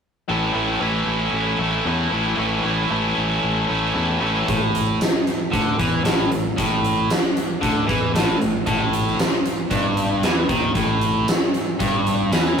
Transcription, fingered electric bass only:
0.30 0.50 A1 medium
0.55 0.76 A1 medium
0.81 1.02 A1 medium
1.07 1.28 A1 medium
1.33 1.54 A1 medium
1.59 1.80 A1 medium
1.85 2.07 E2 medium
2.12 2.33 A1 medium
2.38 2.59 A1 medium
2.64 2.85 A1 medium
2.91 3.12 A1 medium
3.18 3.39 A1 medium
3.44 3.65 A1 medium
3.70 3.91 A1 medium
3.95 4.17 E2 medium
4.21 4.42 A1 medium
4.49 4.97 A1 medium
5.53 5.78 D2 medium
5.80 6.04 E2 medium
6.06 6.30 A1 medium
6.32 6.56 A1 medium
6.58 7.07 A1 medium
7.63 7.87 D2 medium
7.89 8.13 E2 medium
8.15 8.39 A1 medium
8.42 8.66 A1 medium
8.67 9.16 A1 medium
9.71 10.20 G1 medium
10.24 10.48 E2 medium
10.49 10.74 D#2 medium
10.75 11.24 A1 medium
11.80 12.29 G1 medium
12.32 12.56 E2 medium

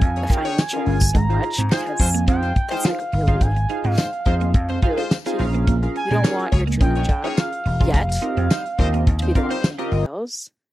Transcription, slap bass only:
0.02 0.25 F2 loud
0.87 1.10 G1 medium
1.15 1.38 G#1 loud
1.58 1.69 G#2 medium
2.00 2.23 F2 loud
2.28 2.51 F2 loud
3.13 3.36 G1 loud
3.41 3.64 G#1 loud
3.85 3.95 G#2 loud
4.26 4.49 F2 medium
4.54 4.77 F2 loud
5.40 5.86 A#1 loud
6.11 6.22 A#2 medium
6.53 6.76 C#2 medium
6.81 7.04 A#1 medium
7.66 7.89 E1 loud
7.94 8.17 F1 loud
8.37 8.48 F2 loud
8.79 9.02 D#2 medium
9.07 9.30 D#2 loud
9.92 10.06 G1 loud

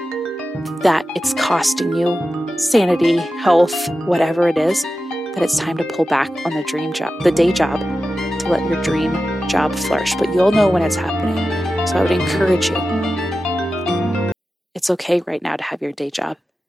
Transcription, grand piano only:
0.55 0.72 D#3 medium
1.24 1.41 C4 medium
2.20 2.38 D#3 medium
2.90 3.08 C4 medium
3.87 4.05 D#3 medium
4.56 4.74 C4 soft
5.53 5.71 D#3 medium
6.23 6.41 C4 soft
7.20 7.38 D#3 medium
7.34 7.52 A#3 medium
7.89 8.07 C4 medium
8.86 9.05 D#3 medium
9.00 9.18 A#3 medium
9.56 9.74 C4 medium
10.54 10.72 D#3 medium
10.67 10.85 G3 medium
11.23 11.41 A3 medium
12.20 12.38 D#3 medium
12.34 12.52 G3 medium
12.91 13.08 A3 medium
13.87 14.05 F3 medium
14.01 14.19 A#3 medium

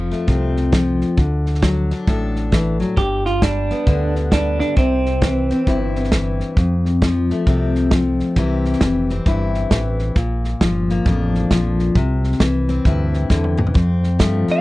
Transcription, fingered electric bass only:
0.00 0.12 F1 medium
0.28 1.02 C2 medium
1.18 1.92 D2 medium
2.08 2.82 A1 medium
2.97 3.71 G1 medium
3.87 4.61 D2 medium
4.77 5.51 C2 medium
5.67 6.41 G1 medium
6.57 7.31 F2 medium
7.47 8.21 C2 medium
8.37 8.74 C2 medium
8.81 9.19 F1 medium
9.26 9.64 G1 medium
9.71 10.09 A1 medium
10.16 10.53 A#1 medium
10.61 10.99 G1 medium
11.06 11.44 A1 medium
11.51 11.89 A#1 medium
11.96 12.33 C2 medium
12.40 12.79 C2 medium
12.85 13.24 D2 medium
13.30 13.69 E2 medium
13.75 14.19 F2 medium
14.20 14.46 G2 medium
14.49 muted fingered electric bass stroke soft

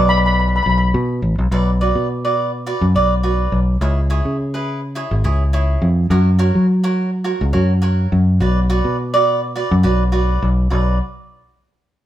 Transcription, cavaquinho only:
0.00 0.63 F#4 medium
0.00 0.63 B4 medium
0.00 0.63 D5 medium
1.52 1.70 F#4 medium
1.52 1.70 B4 medium
1.52 1.70 D5 medium
1.81 2.07 F#4 medium
1.81 2.07 B4 medium
1.81 2.07 D5 medium
2.25 2.50 F#4 medium
2.25 2.50 B4 medium
2.25 2.50 D5 medium
2.66 2.84 F#4 medium
2.66 2.85 B4 medium
2.66 2.85 D5 medium
2.96 3.13 F#4 medium
2.96 3.13 B4 medium
2.96 3.13 D5 loud
3.23 3.59 F#4 medium
3.23 3.59 B4 medium
3.23 3.59 D5 medium
3.81 3.99 E4 medium
3.81 3.99 G#4 medium
3.81 4.00 C#5 medium
4.10 4.36 E4 medium
4.10 4.36 G#4 medium
4.10 4.36 C#5 loud
4.54 4.80 E4 medium
4.54 4.80 G#4 medium
4.54 4.80 B4 medium
4.95 5.14 E4 medium
4.95 5.14 G#4 medium
4.95 5.14 C#5 loud
5.24 5.43 E4 medium
5.24 5.43 G#4 medium
5.24 5.43 C#5 medium
5.53 5.88 E4 medium
5.53 5.88 G#4 medium
5.53 5.89 C#5 medium
6.11 6.29 F#4 medium
6.11 6.29 A#4 medium
6.11 6.29 C#5 medium
6.39 6.65 F#4 medium
6.39 6.66 A#4 medium
6.39 6.66 C#5 loud
6.83 7.09 F#4 medium
6.83 7.09 A#4 medium
6.83 7.10 C#5 loud
7.24 7.43 F#4 medium
7.24 7.43 A#4 medium
7.24 7.43 C#5 medium
7.53 7.72 F#4 medium
7.53 7.72 A#4 medium
7.53 7.72 C#5 medium
7.82 8.18 F#4 medium
7.82 8.18 A#4 medium
7.82 8.18 C#5 medium
8.40 8.59 F#4 medium
8.40 8.59 B4 medium
8.40 8.59 D5 medium
8.70 8.96 F#4 medium
8.70 8.96 B4 medium
8.70 8.96 D5 medium
9.14 9.40 F#4 medium
9.14 9.40 B4 medium
9.14 9.40 D5 loud
9.56 9.74 F#4 medium
9.56 9.74 B4 medium
9.56 9.74 D5 medium
9.83 10.02 F#4 loud
9.83 10.03 B4 medium
9.83 10.02 D5 medium
10.12 10.48 F#4 medium
10.12 10.48 B4 medium
10.12 10.48 D5 medium
10.70 10.98 F#4 medium
10.70 10.98 B4 medium
10.70 10.98 D5 medium

